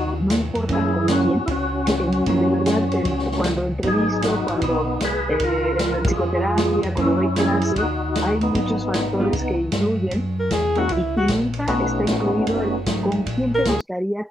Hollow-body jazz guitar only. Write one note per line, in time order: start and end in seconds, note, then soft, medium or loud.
0.68 0.91 E3 medium
0.68 0.92 A#3 medium
0.68 0.92 C#4 medium
1.08 1.31 E3 soft
1.08 1.31 A#3 medium
1.08 1.31 C#4 medium
2.27 2.86 E3 medium
2.27 2.86 A#3 medium
2.27 2.86 C#4 medium
3.83 4.43 F#3 medium
3.83 4.43 B3 medium
3.83 4.43 D#4 medium
6.56 6.80 G#3 medium
6.56 6.80 B3 medium
6.56 6.81 F4 medium
6.96 7.19 E3 medium
6.96 7.20 A#3 medium
6.96 7.20 C#4 medium
7.37 7.59 E3 medium
7.37 7.60 A#3 medium
7.37 7.60 C#4 medium
8.54 8.77 F#3 soft
8.54 8.78 B3 soft
8.54 8.78 D#4 medium
9.19 9.31 G#3 medium
9.19 9.32 B3 medium
9.19 9.32 F4 medium
12.86 13.26 F#3 medium
12.86 13.26 A3 soft
12.86 13.26 D#4 medium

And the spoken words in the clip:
no importa con quién, de verdad, cuando entrevisto, cuando eh, en psicoterapia, cuando doy clase, hay muchos factores que influyen y, nunca está incluido el con quién te gustaría